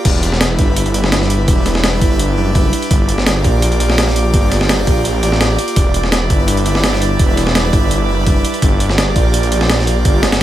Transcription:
0.05 E1 G3 D4 E4 B4 D5 D6, kick, closed hi-hat, crash
0.23 closed hi-hat
0.32 G3 D4 E4 B4, snare
0.41 snare, closed hi-hat
0.59 G1, kick, closed hi-hat
0.77 closed hi-hat
0.86 closed hi-hat
0.94 G3 D4 E4 B4, closed hi-hat
1.04 snare
1.12 snare, closed hi-hat
1.22 snare
1.30 closed hi-hat
1.48 E1 G3 D4 E4 B4, kick, closed hi-hat
1.66 snare, closed hi-hat
1.75 G3 D4 E4 B4, snare
1.84 snare, closed hi-hat
2.01 G1, kick, closed hi-hat
2.19 closed hi-hat
2.37 F#1 G3 D4 E4 B4
2.55 kick, closed hi-hat
2.73 closed hi-hat
2.82 closed hi-hat
2.91 G1 A#3 F4 G4 D5, kick, closed hi-hat
3.09 closed hi-hat
3.18 A#3 F4 G4 D5, snare
3.27 snare, closed hi-hat
3.44 A#1, kick, closed hi-hat
3.62 closed hi-hat
3.72 closed hi-hat
3.80 A#3 F4 G4 D5, closed hi-hat
3.90 snare
3.98 snare, closed hi-hat
4.07 snare
4.16 closed hi-hat
4.33 G1 A#3 F4 G4 D5, kick, closed hi-hat
4.52 snare, closed hi-hat
4.61 A#3 F4 G4 D5, snare
4.69 snare, closed hi-hat
4.87 A#1, kick, closed hi-hat
5.05 closed hi-hat
5.23 A1 A#3 F4 G4 D5, closed hi-hat
5.32 A#3 F4 G4 D5, snare
5.41 snare, closed hi-hat
5.59 closed hi-hat
5.68 closed hi-hat
5.76 E1 G3 D4 E4 B4, kick, closed hi-hat
5.94 closed hi-hat
6.04 G3 D4 E4 B4, snare
6.12 snare, closed hi-hat
6.30 G1, kick, closed hi-hat
6.48 closed hi-hat
6.57 closed hi-hat
6.66 G3 D4 E4 B4, closed hi-hat
6.75 snare
6.84 snare, closed hi-hat
6.93 snare
7.02 closed hi-hat
7.19 E1 G3 D4 E4 B4, kick, closed hi-hat
7.37 snare, closed hi-hat
7.46 G3 D4 E4 B4, snare
7.55 snare, closed hi-hat
7.73 G1, kick, closed hi-hat
7.91 closed hi-hat
8.09 F#1 G3 D4 E4 B4
8.27 kick, closed hi-hat
8.45 closed hi-hat
8.54 closed hi-hat
8.62 G1 A#3 F4 G4 D5, kick, closed hi-hat
8.80 closed hi-hat
8.89 A#3 F4 G4 D5, snare
8.98 snare, closed hi-hat
9.16 A#1, kick, closed hi-hat
9.34 closed hi-hat
9.43 closed hi-hat
9.52 A#3 F4 G4 D5, closed hi-hat
9.61 snare
9.70 snare, closed hi-hat
9.79 snare
9.87 closed hi-hat
10.05 G1 A#3 F4 G4 D5, kick, closed hi-hat
10.23 snare, closed hi-hat
10.32 A#3 F4 G4 D5, snare, closed hi-hat

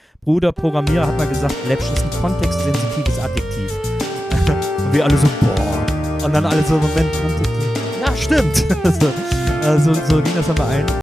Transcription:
0.57 G4
0.87 A#1 C4 D4 F4 G4 A#4, kick, closed hi-hat, shaker
1.03 closed hi-hat, shaker
1.19 closed hi-hat
1.33 D2, closed hi-hat, shaker
1.49 A#4, snare, closed hi-hat, shaker
1.65 C4 D4 F4 G4 A#4, closed hi-hat, shaker
1.80 A#1 D5, open hi-hat
1.96 kick, snare, closed hi-hat, shaker
2.11 A#1 C4 D4 F4 G4 A4, closed hi-hat, shaker
2.29 shaker
2.43 F2 D5, kick, closed hi-hat, shaker
2.58 snare, closed hi-hat, shaker
2.74 A#2, snare, closed hi-hat, shaker
2.90 snare, closed hi-hat, shaker
3.05 A#1 C5, kick, open hi-hat
3.21 F1, closed hi-hat, shaker
3.37 G1 A#4, kick, closed hi-hat, shaker
3.52 closed hi-hat, shaker
3.68 A4, closed hi-hat
3.84 A#1, closed hi-hat, shaker
4.00 G4, snare, closed hi-hat, shaker
4.16 shaker
4.30 F2, kick, open hi-hat
4.46 A#3 D4 F4 G4 A4, kick, closed hi-hat, shaker
4.62 muted fingered electric bass stroke, closed hi-hat, shaker
4.78 G2, closed hi-hat, shaker
4.93 A#3 D4 F4 G4 A4, closed hi-hat, shaker
5.09 F2 A#3 D4 F4 G4 A4, kick, snare, closed hi-hat, shaker
5.25 snare, closed hi-hat, shaker
5.41 snare, closed hi-hat, shaker
5.56 D2 D#4, kick, open hi-hat
5.72 A#3 D4 F4 G4 A4, closed hi-hat, shaker
5.87 D#2 A#3 D#4 G4 D5, kick, closed hi-hat, shaker
6.04 closed hi-hat, shaker
6.19 closed hi-hat
6.35 G2, closed hi-hat, shaker
6.51 G4, snare, closed hi-hat, shaker
6.66 A#3 D4 D#4 F4 G4, closed hi-hat, shaker
6.82 D#2 A#4, open hi-hat
6.97 kick, snare, closed hi-hat, shaker
7.13 D#2 A#3 D4 D#4 F4 G4, closed hi-hat, shaker
7.29 closed hi-hat, shaker
7.38 A4
7.44 A#2 A#4, kick, closed hi-hat, shaker
7.60 snare, closed hi-hat, shaker
7.75 A2 A#3 C#4 E4 G4 G#4, snare, closed hi-hat, shaker
7.83 A3
7.92 snare, shaker
8.06 A#1 A4, kick, open hi-hat
8.22 C#2, closed hi-hat, shaker
8.38 D2 A4, kick, closed hi-hat, shaker
8.54 closed hi-hat, shaker
8.70 G4, closed hi-hat
8.84 F2, closed hi-hat, shaker
8.95 E4
9.00 F4, snare, closed hi-hat, shaker
9.16 closed hi-hat, shaker
9.31 C3, kick, open hi-hat
9.46 A3 C4 D4 F4 A4, kick, snare, closed hi-hat, shaker
9.62 muted fingered electric bass stroke, closed hi-hat, shaker
9.78 D3, closed hi-hat, shaker
9.94 A3 C4 D4 F4 C5, closed hi-hat, shaker
10.10 C3 A3 C4 D4 F4 A4, kick, closed hi-hat, shaker
10.25 snare, closed hi-hat, shaker
10.42 snare, shaker
10.56 A1 G4, kick, open hi-hat
10.72 A3 C4 D4 F4 A4, closed hi-hat, shaker
10.87 A#1 G3 C4 D4 F4 A#4, kick, closed hi-hat, shaker

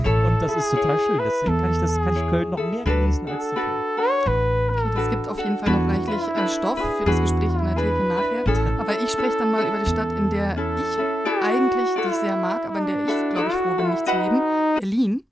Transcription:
0.04 A1 E4 A4 C#5
0.48 E4 G#4
0.76 E4 G#4 C#5
1.19 E4 B4
1.46 E2 A4
1.90 G#4
2.15 E4 G#4 C#5
2.57 E4 G#4 A4
2.85 D2 D4 F#4 A4 B4
2.90 B4
3.27 D4 F#4 A4
3.56 D4 F#4 A4 B4
3.97 D4 F#4 A4 C#5
4.26 A1 B4
4.69 A4
4.96 D4 F#4 A4 B4
5.38 D4 F#4 A4
5.66 E2 D4 E4 F#4 A4 B4
6.08 D4 E4 B4
6.36 D4 E4 A4 B4
6.77 D4 E4 G#4 B4
7.06 E2 D4 E4 F#4 G#4 B4
7.51 E4
7.76 D4 E4 G#4 B4
8.17 D4 E4 B4
8.46 A1 C#4 E4 A4
8.88 C#4 E4 A4
9.18 C#4 E4 A4
9.58 C#4 E4 A4
9.86 E2
10.57 C#4 E4 A4
10.98 C#4 E4 A4
11.25 E4 F#4 A4 D5
11.96 E4 F#4 A4 D5
12.68 D4
13.08 E4 F#4 A4
13.36 E4 F#4 A4 D5
13.78 E4 F#4 A4
14.06 D#4 F#4 B4 D#5 F#5
14.76 F#4 D#5

